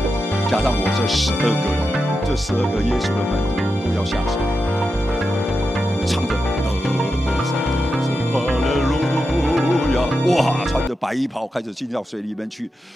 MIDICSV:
0, 0, Header, 1, 6, 480
1, 0, Start_track
1, 0, Tempo, 544465
1, 36, Time_signature, 4, 2, 24, 8
1, 9587, End_track
2, 0, Start_track
2, 0, Title_t, "String section"
2, 0, Program_c, 0, 48
2, 0, Note_on_c, 0, 70, 79
2, 0, Note_on_c, 0, 77, 75
2, 0, Note_on_c, 0, 79, 76
2, 0, Note_on_c, 0, 86, 94
2, 984, Note_off_c, 0, 70, 0
2, 985, Note_off_c, 0, 77, 0
2, 986, Note_off_c, 0, 79, 0
2, 995, Note_on_c, 0, 72, 80
2, 997, Note_on_c, 0, 81, 69
2, 1000, Note_on_c, 0, 78, 75
2, 1934, Note_off_c, 0, 86, 0
2, 1946, Note_off_c, 0, 72, 0
2, 1947, Note_off_c, 0, 81, 0
2, 1948, Note_off_c, 0, 78, 0
2, 1961, Note_on_c, 0, 70, 63
2, 1961, Note_on_c, 0, 77, 55
2, 1961, Note_on_c, 0, 79, 66
2, 1961, Note_on_c, 0, 86, 75
2, 5764, Note_off_c, 0, 77, 0
2, 5764, Note_off_c, 0, 79, 0
2, 5799, Note_on_c, 0, 76, 66
2, 5801, Note_on_c, 0, 84, 64
2, 7698, Note_off_c, 0, 84, 0
2, 7717, Note_on_c, 0, 82, 65
2, 9587, Note_off_c, 0, 70, 0
2, 9587, Note_off_c, 0, 76, 0
2, 9587, Note_off_c, 0, 82, 0
2, 9587, Note_off_c, 0, 86, 0
2, 9587, End_track
3, 0, Start_track
3, 0, Title_t, "Clean electric guitar"
3, 0, Program_c, 1, 27
3, 39, Note_on_c, 1, 62, 85
3, 44, Note_on_c, 1, 65, 82
3, 51, Note_on_c, 1, 70, 87
3, 155, Note_off_c, 1, 70, 0
3, 159, Note_off_c, 1, 62, 0
3, 161, Note_off_c, 1, 65, 0
3, 407, Note_on_c, 1, 70, 57
3, 411, Note_on_c, 1, 65, 57
3, 415, Note_on_c, 1, 62, 53
3, 489, Note_off_c, 1, 70, 0
3, 491, Note_off_c, 1, 65, 0
3, 493, Note_off_c, 1, 62, 0
3, 755, Note_on_c, 1, 62, 84
3, 764, Note_on_c, 1, 65, 89
3, 766, Note_on_c, 1, 70, 79
3, 872, Note_off_c, 1, 70, 0
3, 877, Note_off_c, 1, 62, 0
3, 881, Note_off_c, 1, 65, 0
3, 1232, Note_on_c, 1, 60, 89
3, 1240, Note_on_c, 1, 66, 85
3, 1247, Note_on_c, 1, 69, 89
3, 1352, Note_off_c, 1, 69, 0
3, 1355, Note_off_c, 1, 60, 0
3, 1359, Note_off_c, 1, 66, 0
3, 1711, Note_on_c, 1, 60, 94
3, 1719, Note_on_c, 1, 66, 99
3, 1725, Note_on_c, 1, 69, 103
3, 1824, Note_off_c, 1, 69, 0
3, 1831, Note_off_c, 1, 66, 0
3, 1835, Note_off_c, 1, 60, 0
3, 1835, Note_on_c, 1, 69, 72
3, 1842, Note_on_c, 1, 66, 72
3, 1845, Note_on_c, 1, 60, 62
3, 1923, Note_off_c, 1, 69, 0
3, 1927, Note_off_c, 1, 66, 0
3, 1928, Note_off_c, 1, 60, 0
3, 1951, Note_on_c, 1, 62, 78
3, 1960, Note_on_c, 1, 65, 77
3, 1962, Note_on_c, 1, 70, 96
3, 2072, Note_off_c, 1, 70, 0
3, 2075, Note_off_c, 1, 62, 0
3, 2079, Note_off_c, 1, 65, 0
3, 2328, Note_on_c, 1, 70, 56
3, 2336, Note_on_c, 1, 65, 60
3, 2339, Note_on_c, 1, 62, 47
3, 2410, Note_off_c, 1, 70, 0
3, 2414, Note_off_c, 1, 65, 0
3, 2415, Note_off_c, 1, 62, 0
3, 2679, Note_on_c, 1, 62, 84
3, 2684, Note_on_c, 1, 65, 99
3, 2688, Note_on_c, 1, 70, 88
3, 2799, Note_off_c, 1, 62, 0
3, 2801, Note_off_c, 1, 65, 0
3, 2803, Note_off_c, 1, 70, 0
3, 3153, Note_on_c, 1, 62, 86
3, 3159, Note_on_c, 1, 65, 90
3, 3165, Note_on_c, 1, 70, 91
3, 3273, Note_off_c, 1, 70, 0
3, 3276, Note_off_c, 1, 62, 0
3, 3279, Note_off_c, 1, 65, 0
3, 3631, Note_on_c, 1, 62, 82
3, 3638, Note_on_c, 1, 65, 76
3, 3639, Note_on_c, 1, 70, 95
3, 3747, Note_off_c, 1, 70, 0
3, 3754, Note_off_c, 1, 65, 0
3, 3755, Note_off_c, 1, 62, 0
3, 3757, Note_on_c, 1, 70, 63
3, 3765, Note_on_c, 1, 65, 56
3, 3770, Note_on_c, 1, 62, 59
3, 3845, Note_off_c, 1, 70, 0
3, 3848, Note_off_c, 1, 65, 0
3, 3851, Note_off_c, 1, 62, 0
3, 3874, Note_on_c, 1, 62, 87
3, 3881, Note_on_c, 1, 65, 85
3, 3885, Note_on_c, 1, 70, 98
3, 3997, Note_off_c, 1, 62, 0
3, 3997, Note_off_c, 1, 70, 0
3, 4000, Note_off_c, 1, 65, 0
3, 4247, Note_on_c, 1, 70, 63
3, 4252, Note_on_c, 1, 65, 58
3, 4257, Note_on_c, 1, 62, 47
3, 4329, Note_off_c, 1, 70, 0
3, 4332, Note_off_c, 1, 65, 0
3, 4335, Note_off_c, 1, 62, 0
3, 4593, Note_on_c, 1, 62, 76
3, 4598, Note_on_c, 1, 65, 97
3, 4601, Note_on_c, 1, 70, 86
3, 4711, Note_off_c, 1, 70, 0
3, 4717, Note_off_c, 1, 65, 0
3, 4774, Note_off_c, 1, 62, 0
3, 5076, Note_on_c, 1, 62, 90
3, 5081, Note_on_c, 1, 65, 87
3, 5089, Note_on_c, 1, 70, 104
3, 5197, Note_off_c, 1, 62, 0
3, 5197, Note_off_c, 1, 70, 0
3, 5200, Note_off_c, 1, 65, 0
3, 5555, Note_on_c, 1, 62, 103
3, 5560, Note_on_c, 1, 65, 94
3, 5566, Note_on_c, 1, 70, 89
3, 5674, Note_off_c, 1, 70, 0
3, 5677, Note_off_c, 1, 62, 0
3, 5680, Note_off_c, 1, 65, 0
3, 5685, Note_on_c, 1, 70, 58
3, 5691, Note_on_c, 1, 65, 62
3, 5695, Note_on_c, 1, 62, 55
3, 5768, Note_off_c, 1, 70, 0
3, 5771, Note_off_c, 1, 65, 0
3, 5774, Note_off_c, 1, 62, 0
3, 5795, Note_on_c, 1, 62, 84
3, 5804, Note_on_c, 1, 64, 91
3, 5809, Note_on_c, 1, 70, 82
3, 5915, Note_off_c, 1, 70, 0
3, 5917, Note_off_c, 1, 62, 0
3, 5921, Note_off_c, 1, 64, 0
3, 6167, Note_on_c, 1, 70, 62
3, 6171, Note_on_c, 1, 64, 53
3, 6175, Note_on_c, 1, 62, 49
3, 6249, Note_off_c, 1, 70, 0
3, 6251, Note_off_c, 1, 64, 0
3, 6253, Note_off_c, 1, 62, 0
3, 6516, Note_on_c, 1, 62, 82
3, 6522, Note_on_c, 1, 64, 77
3, 6527, Note_on_c, 1, 70, 94
3, 6634, Note_off_c, 1, 70, 0
3, 6638, Note_off_c, 1, 62, 0
3, 6640, Note_off_c, 1, 64, 0
3, 6988, Note_on_c, 1, 62, 83
3, 6998, Note_on_c, 1, 64, 88
3, 6998, Note_on_c, 1, 70, 90
3, 7107, Note_off_c, 1, 70, 0
3, 7113, Note_off_c, 1, 62, 0
3, 7115, Note_off_c, 1, 64, 0
3, 7478, Note_on_c, 1, 62, 94
3, 7482, Note_on_c, 1, 64, 94
3, 7488, Note_on_c, 1, 70, 98
3, 7591, Note_off_c, 1, 70, 0
3, 7598, Note_off_c, 1, 62, 0
3, 7600, Note_off_c, 1, 64, 0
3, 7602, Note_on_c, 1, 70, 66
3, 7611, Note_on_c, 1, 64, 56
3, 7618, Note_on_c, 1, 62, 55
3, 7686, Note_off_c, 1, 70, 0
3, 7691, Note_off_c, 1, 64, 0
3, 7694, Note_off_c, 1, 62, 0
3, 7716, Note_on_c, 1, 62, 87
3, 7722, Note_on_c, 1, 64, 85
3, 7729, Note_on_c, 1, 70, 88
3, 7834, Note_off_c, 1, 70, 0
3, 7837, Note_off_c, 1, 62, 0
3, 7840, Note_off_c, 1, 64, 0
3, 8084, Note_on_c, 1, 70, 57
3, 8090, Note_on_c, 1, 64, 52
3, 8095, Note_on_c, 1, 62, 51
3, 8167, Note_off_c, 1, 70, 0
3, 8170, Note_off_c, 1, 64, 0
3, 8172, Note_off_c, 1, 62, 0
3, 8441, Note_on_c, 1, 62, 78
3, 8445, Note_on_c, 1, 64, 85
3, 8452, Note_on_c, 1, 70, 74
3, 8559, Note_off_c, 1, 62, 0
3, 8559, Note_off_c, 1, 70, 0
3, 8561, Note_off_c, 1, 64, 0
3, 8915, Note_on_c, 1, 62, 84
3, 8923, Note_on_c, 1, 64, 83
3, 8926, Note_on_c, 1, 70, 109
3, 9035, Note_off_c, 1, 70, 0
3, 9036, Note_off_c, 1, 62, 0
3, 9039, Note_off_c, 1, 64, 0
3, 9393, Note_on_c, 1, 62, 84
3, 9399, Note_on_c, 1, 64, 102
3, 9402, Note_on_c, 1, 70, 92
3, 9509, Note_off_c, 1, 70, 0
3, 9514, Note_off_c, 1, 62, 0
3, 9514, Note_off_c, 1, 64, 0
3, 9519, Note_on_c, 1, 70, 62
3, 9525, Note_on_c, 1, 64, 56
3, 9529, Note_on_c, 1, 62, 55
3, 9587, Note_off_c, 1, 62, 0
3, 9587, Note_off_c, 1, 64, 0
3, 9587, Note_off_c, 1, 70, 0
3, 9587, End_track
4, 0, Start_track
4, 0, Title_t, "Tine electric piano"
4, 0, Program_c, 2, 4
4, 0, Control_c, 2, 64, 127
4, 0, Note_on_c, 2, 53, 100
4, 0, Note_on_c, 2, 58, 90
4, 0, Note_on_c, 2, 62, 84
4, 0, Note_on_c, 2, 67, 102
4, 183, Note_off_c, 2, 53, 0
4, 184, Note_off_c, 2, 58, 0
4, 187, Note_off_c, 2, 62, 0
4, 190, Note_off_c, 2, 67, 0
4, 274, Note_on_c, 2, 53, 70
4, 277, Note_on_c, 2, 58, 70
4, 283, Note_on_c, 2, 62, 75
4, 288, Note_on_c, 2, 67, 96
4, 650, Note_off_c, 2, 53, 0
4, 652, Note_off_c, 2, 58, 0
4, 655, Note_off_c, 2, 62, 0
4, 657, Note_off_c, 2, 67, 0
4, 751, Note_on_c, 2, 53, 100
4, 754, Note_on_c, 2, 58, 101
4, 757, Note_on_c, 2, 62, 97
4, 761, Note_on_c, 2, 67, 118
4, 993, Note_off_c, 2, 53, 0
4, 995, Note_off_c, 2, 58, 0
4, 996, Note_off_c, 2, 62, 0
4, 998, Note_off_c, 2, 67, 0
4, 1006, Control_c, 2, 64, 0
4, 1116, Note_on_c, 2, 54, 82
4, 1121, Note_on_c, 2, 60, 91
4, 1129, Note_on_c, 2, 62, 84
4, 1132, Note_on_c, 2, 69, 95
4, 1169, Control_c, 2, 64, 127
4, 1238, Note_on_c, 2, 74, 72
4, 1240, Note_off_c, 2, 69, 0
4, 1358, Note_off_c, 2, 74, 0
4, 1363, Note_on_c, 2, 78, 67
4, 1368, Note_on_c, 2, 74, 53
4, 1461, Note_off_c, 2, 74, 0
4, 1472, Note_on_c, 2, 74, 71
4, 1591, Note_off_c, 2, 78, 0
4, 1604, Note_on_c, 2, 76, 68
4, 1608, Note_on_c, 2, 72, 63
4, 1697, Note_off_c, 2, 74, 0
4, 1703, Note_off_c, 2, 76, 0
4, 1713, Note_off_c, 2, 72, 0
4, 1713, Note_on_c, 2, 76, 73
4, 1716, Note_on_c, 2, 74, 70
4, 1760, Note_off_c, 2, 54, 0
4, 1763, Note_off_c, 2, 60, 0
4, 1767, Note_off_c, 2, 62, 0
4, 1836, Note_on_c, 2, 72, 65
4, 1837, Note_off_c, 2, 74, 0
4, 1840, Note_on_c, 2, 69, 62
4, 1938, Note_off_c, 2, 76, 0
4, 1968, Control_c, 2, 64, 0
4, 2067, Note_off_c, 2, 72, 0
4, 2069, Note_off_c, 2, 69, 0
4, 2134, Control_c, 2, 64, 127
4, 2190, Note_on_c, 2, 53, 83
4, 2193, Note_on_c, 2, 58, 74
4, 2198, Note_on_c, 2, 62, 68
4, 2204, Note_on_c, 2, 67, 87
4, 2472, Note_off_c, 2, 53, 0
4, 2473, Note_off_c, 2, 58, 0
4, 2476, Note_off_c, 2, 62, 0
4, 2479, Note_off_c, 2, 67, 0
4, 2557, Note_on_c, 2, 53, 83
4, 2565, Note_on_c, 2, 58, 74
4, 2569, Note_on_c, 2, 62, 71
4, 2572, Note_on_c, 2, 67, 91
4, 2741, Note_off_c, 2, 53, 0
4, 2745, Note_off_c, 2, 58, 0
4, 2747, Note_off_c, 2, 62, 0
4, 2749, Note_off_c, 2, 67, 0
4, 2786, Note_on_c, 2, 53, 83
4, 2789, Note_on_c, 2, 58, 75
4, 2797, Note_on_c, 2, 62, 76
4, 2801, Note_on_c, 2, 70, 84
4, 3531, Note_off_c, 2, 53, 0
4, 3533, Note_off_c, 2, 58, 0
4, 3537, Note_off_c, 2, 62, 0
4, 3539, Note_off_c, 2, 70, 0
4, 3753, Note_on_c, 2, 53, 100
4, 3757, Note_on_c, 2, 58, 81
4, 3764, Note_on_c, 2, 62, 86
4, 3765, Note_on_c, 2, 65, 106
4, 4033, Note_off_c, 2, 53, 0
4, 4034, Note_off_c, 2, 58, 0
4, 4038, Note_off_c, 2, 62, 0
4, 4039, Note_off_c, 2, 65, 0
4, 4106, Note_on_c, 2, 53, 81
4, 4106, Note_on_c, 2, 58, 71
4, 4113, Note_on_c, 2, 62, 67
4, 4120, Note_on_c, 2, 70, 94
4, 4390, Note_off_c, 2, 53, 0
4, 4390, Note_off_c, 2, 58, 0
4, 4393, Note_off_c, 2, 62, 0
4, 4397, Note_off_c, 2, 70, 0
4, 4475, Note_on_c, 2, 53, 86
4, 4476, Note_on_c, 2, 58, 73
4, 4483, Note_on_c, 2, 62, 78
4, 4486, Note_on_c, 2, 69, 94
4, 4660, Note_off_c, 2, 53, 0
4, 4661, Note_off_c, 2, 58, 0
4, 4664, Note_off_c, 2, 62, 0
4, 4666, Note_off_c, 2, 69, 0
4, 4709, Note_on_c, 2, 53, 77
4, 4714, Note_on_c, 2, 58, 74
4, 4717, Note_on_c, 2, 62, 81
4, 4723, Note_on_c, 2, 67, 94
4, 5453, Note_off_c, 2, 53, 0
4, 5455, Note_off_c, 2, 58, 0
4, 5457, Note_off_c, 2, 62, 0
4, 5460, Note_off_c, 2, 67, 0
4, 5677, Note_on_c, 2, 53, 91
4, 5683, Note_on_c, 2, 58, 82
4, 5688, Note_on_c, 2, 62, 95
4, 5690, Note_on_c, 2, 67, 110
4, 5793, Note_off_c, 2, 53, 0
4, 5796, Note_off_c, 2, 58, 0
4, 5798, Note_off_c, 2, 62, 0
4, 5800, Note_off_c, 2, 67, 0
4, 5806, Control_c, 2, 64, 0
4, 5938, Control_c, 2, 64, 127
4, 6026, Note_on_c, 2, 52, 76
4, 6035, Note_on_c, 2, 60, 74
4, 6037, Note_on_c, 2, 62, 69
4, 6042, Note_on_c, 2, 70, 87
4, 6310, Note_off_c, 2, 52, 0
4, 6314, Note_off_c, 2, 60, 0
4, 6315, Note_off_c, 2, 62, 0
4, 6318, Note_off_c, 2, 70, 0
4, 6401, Note_on_c, 2, 52, 85
4, 6403, Note_on_c, 2, 60, 81
4, 6406, Note_on_c, 2, 62, 75
4, 6413, Note_on_c, 2, 70, 102
4, 6583, Note_off_c, 2, 52, 0
4, 6584, Note_off_c, 2, 60, 0
4, 6586, Note_off_c, 2, 62, 0
4, 6589, Note_off_c, 2, 70, 0
4, 6645, Note_on_c, 2, 52, 91
4, 6645, Note_on_c, 2, 60, 83
4, 6649, Note_on_c, 2, 62, 80
4, 6655, Note_on_c, 2, 70, 94
4, 7380, Note_off_c, 2, 52, 0
4, 7380, Note_off_c, 2, 60, 0
4, 7382, Note_off_c, 2, 62, 0
4, 7385, Note_off_c, 2, 70, 0
4, 7594, Note_on_c, 2, 52, 102
4, 7599, Note_on_c, 2, 60, 86
4, 7602, Note_on_c, 2, 62, 92
4, 7606, Note_on_c, 2, 70, 113
4, 7872, Note_off_c, 2, 52, 0
4, 7875, Note_off_c, 2, 60, 0
4, 7876, Note_off_c, 2, 62, 0
4, 7878, Note_off_c, 2, 70, 0
4, 7945, Note_on_c, 2, 52, 78
4, 7952, Note_on_c, 2, 60, 76
4, 7958, Note_on_c, 2, 62, 80
4, 7959, Note_on_c, 2, 72, 94
4, 8228, Note_off_c, 2, 52, 0
4, 8232, Note_off_c, 2, 60, 0
4, 8235, Note_off_c, 2, 62, 0
4, 8235, Note_off_c, 2, 72, 0
4, 8317, Note_on_c, 2, 52, 85
4, 8321, Note_on_c, 2, 62, 68
4, 8323, Note_on_c, 2, 60, 82
4, 8328, Note_on_c, 2, 69, 94
4, 8500, Note_off_c, 2, 52, 0
4, 8502, Note_off_c, 2, 62, 0
4, 8503, Note_off_c, 2, 60, 0
4, 8506, Note_off_c, 2, 69, 0
4, 8553, Note_on_c, 2, 52, 78
4, 8554, Note_on_c, 2, 60, 78
4, 8562, Note_on_c, 2, 62, 82
4, 8563, Note_on_c, 2, 70, 90
4, 9292, Note_off_c, 2, 52, 0
4, 9293, Note_off_c, 2, 60, 0
4, 9297, Note_off_c, 2, 62, 0
4, 9297, Note_off_c, 2, 70, 0
4, 9513, Note_on_c, 2, 52, 97
4, 9516, Note_on_c, 2, 60, 86
4, 9520, Note_on_c, 2, 62, 89
4, 9528, Note_on_c, 2, 70, 108
4, 9587, Note_off_c, 2, 52, 0
4, 9587, Note_off_c, 2, 60, 0
4, 9587, Note_off_c, 2, 62, 0
4, 9587, Note_off_c, 2, 70, 0
4, 9587, End_track
5, 0, Start_track
5, 0, Title_t, "FM bass"
5, 0, Program_c, 3, 39
5, 0, Note_on_c, 3, 31, 100
5, 170, Note_off_c, 3, 31, 0
5, 278, Note_on_c, 3, 43, 83
5, 464, Note_off_c, 3, 43, 0
5, 520, Note_on_c, 3, 31, 96
5, 705, Note_off_c, 3, 31, 0
5, 759, Note_on_c, 3, 43, 109
5, 945, Note_off_c, 3, 43, 0
5, 999, Note_on_c, 3, 38, 102
5, 1185, Note_off_c, 3, 38, 0
5, 1235, Note_on_c, 3, 50, 111
5, 1423, Note_off_c, 3, 50, 0
5, 1476, Note_on_c, 3, 38, 90
5, 1663, Note_off_c, 3, 38, 0
5, 1717, Note_on_c, 3, 50, 92
5, 1904, Note_off_c, 3, 50, 0
5, 1959, Note_on_c, 3, 31, 109
5, 2145, Note_off_c, 3, 31, 0
5, 2195, Note_on_c, 3, 43, 94
5, 2382, Note_off_c, 3, 43, 0
5, 2438, Note_on_c, 3, 31, 99
5, 2624, Note_off_c, 3, 31, 0
5, 2677, Note_on_c, 3, 43, 98
5, 2864, Note_off_c, 3, 43, 0
5, 2919, Note_on_c, 3, 31, 96
5, 3105, Note_off_c, 3, 31, 0
5, 3158, Note_on_c, 3, 43, 111
5, 3344, Note_off_c, 3, 43, 0
5, 3400, Note_on_c, 3, 41, 74
5, 3585, Note_off_c, 3, 41, 0
5, 3635, Note_on_c, 3, 30, 71
5, 3823, Note_off_c, 3, 30, 0
5, 3877, Note_on_c, 3, 31, 91
5, 4117, Note_on_c, 3, 43, 109
5, 4130, Note_off_c, 3, 31, 0
5, 4304, Note_off_c, 3, 43, 0
5, 4353, Note_on_c, 3, 31, 87
5, 4541, Note_off_c, 3, 31, 0
5, 4595, Note_on_c, 3, 43, 105
5, 4783, Note_off_c, 3, 43, 0
5, 4835, Note_on_c, 3, 31, 120
5, 5023, Note_off_c, 3, 31, 0
5, 5070, Note_on_c, 3, 43, 107
5, 5259, Note_off_c, 3, 43, 0
5, 5311, Note_on_c, 3, 41, 87
5, 5500, Note_off_c, 3, 41, 0
5, 5554, Note_on_c, 3, 35, 99
5, 5742, Note_off_c, 3, 35, 0
5, 5794, Note_on_c, 3, 36, 110
5, 5982, Note_off_c, 3, 36, 0
5, 6038, Note_on_c, 3, 48, 108
5, 6224, Note_off_c, 3, 48, 0
5, 6277, Note_on_c, 3, 36, 95
5, 6515, Note_on_c, 3, 48, 92
5, 6528, Note_off_c, 3, 36, 0
5, 6702, Note_off_c, 3, 48, 0
5, 6753, Note_on_c, 3, 36, 111
5, 6941, Note_off_c, 3, 36, 0
5, 6996, Note_on_c, 3, 48, 97
5, 7183, Note_off_c, 3, 48, 0
5, 7230, Note_on_c, 3, 46, 79
5, 7419, Note_off_c, 3, 46, 0
5, 7473, Note_on_c, 3, 35, 97
5, 7661, Note_off_c, 3, 35, 0
5, 7715, Note_on_c, 3, 36, 113
5, 7902, Note_off_c, 3, 36, 0
5, 7953, Note_on_c, 3, 48, 92
5, 8141, Note_off_c, 3, 48, 0
5, 8191, Note_on_c, 3, 36, 102
5, 8379, Note_off_c, 3, 36, 0
5, 8434, Note_on_c, 3, 48, 118
5, 8621, Note_off_c, 3, 48, 0
5, 8674, Note_on_c, 3, 31, 90
5, 8861, Note_off_c, 3, 31, 0
5, 8913, Note_on_c, 3, 48, 98
5, 9100, Note_off_c, 3, 48, 0
5, 9156, Note_on_c, 3, 48, 93
5, 9342, Note_off_c, 3, 48, 0
5, 9396, Note_on_c, 3, 30, 89
5, 9582, Note_off_c, 3, 30, 0
5, 9587, End_track
6, 0, Start_track
6, 0, Title_t, "Muted clean electric guitar strokes"
6, 281, Note_on_c, 9, 29, 44
6, 369, Note_off_c, 9, 29, 0
6, 642, Note_on_c, 9, 29, 51
6, 730, Note_off_c, 9, 29, 0
6, 1126, Note_on_c, 9, 29, 52
6, 1214, Note_off_c, 9, 29, 0
6, 1362, Note_on_c, 9, 29, 48
6, 1450, Note_off_c, 9, 29, 0
6, 1475, Note_on_c, 9, 29, 44
6, 1563, Note_off_c, 9, 29, 0
6, 1602, Note_on_c, 9, 29, 42
6, 1690, Note_off_c, 9, 29, 0
6, 2083, Note_on_c, 9, 29, 44
6, 2171, Note_off_c, 9, 29, 0
6, 2194, Note_on_c, 9, 29, 33
6, 2282, Note_off_c, 9, 29, 0
6, 2567, Note_on_c, 9, 29, 45
6, 2655, Note_off_c, 9, 29, 0
6, 2814, Note_on_c, 9, 29, 41
6, 2902, Note_off_c, 9, 29, 0
6, 3046, Note_on_c, 9, 29, 49
6, 3134, Note_off_c, 9, 29, 0
6, 3398, Note_on_c, 9, 29, 48
6, 3487, Note_off_c, 9, 29, 0
6, 3526, Note_on_c, 9, 29, 43
6, 3614, Note_off_c, 9, 29, 0
6, 4121, Note_on_c, 9, 29, 43
6, 4209, Note_off_c, 9, 29, 0
6, 4487, Note_on_c, 9, 29, 49
6, 4575, Note_off_c, 9, 29, 0
6, 4722, Note_on_c, 9, 29, 44
6, 4810, Note_off_c, 9, 29, 0
6, 4959, Note_on_c, 9, 29, 47
6, 5048, Note_off_c, 9, 29, 0
6, 5208, Note_on_c, 9, 29, 45
6, 5296, Note_off_c, 9, 29, 0
6, 5320, Note_on_c, 9, 29, 43
6, 5408, Note_off_c, 9, 29, 0
6, 5443, Note_on_c, 9, 29, 45
6, 5531, Note_off_c, 9, 29, 0
6, 5926, Note_on_c, 9, 29, 48
6, 6014, Note_off_c, 9, 29, 0
6, 6042, Note_on_c, 9, 29, 38
6, 6131, Note_off_c, 9, 29, 0
6, 6406, Note_on_c, 9, 29, 46
6, 6494, Note_off_c, 9, 29, 0
6, 6645, Note_on_c, 9, 29, 54
6, 6733, Note_off_c, 9, 29, 0
6, 6879, Note_on_c, 9, 29, 41
6, 6967, Note_off_c, 9, 29, 0
6, 7117, Note_on_c, 9, 29, 48
6, 7205, Note_off_c, 9, 29, 0
6, 7235, Note_on_c, 9, 29, 51
6, 7323, Note_off_c, 9, 29, 0
6, 7365, Note_on_c, 9, 29, 51
6, 7453, Note_off_c, 9, 29, 0
6, 7845, Note_on_c, 9, 29, 47
6, 7933, Note_off_c, 9, 29, 0
6, 7955, Note_on_c, 9, 29, 41
6, 8043, Note_off_c, 9, 29, 0
6, 8330, Note_on_c, 9, 29, 42
6, 8418, Note_off_c, 9, 29, 0
6, 8809, Note_on_c, 9, 29, 55
6, 8897, Note_off_c, 9, 29, 0
6, 9046, Note_on_c, 9, 29, 52
6, 9134, Note_off_c, 9, 29, 0
6, 9157, Note_on_c, 9, 29, 42
6, 9245, Note_off_c, 9, 29, 0
6, 9288, Note_on_c, 9, 29, 38
6, 9376, Note_off_c, 9, 29, 0
6, 9587, End_track
0, 0, End_of_file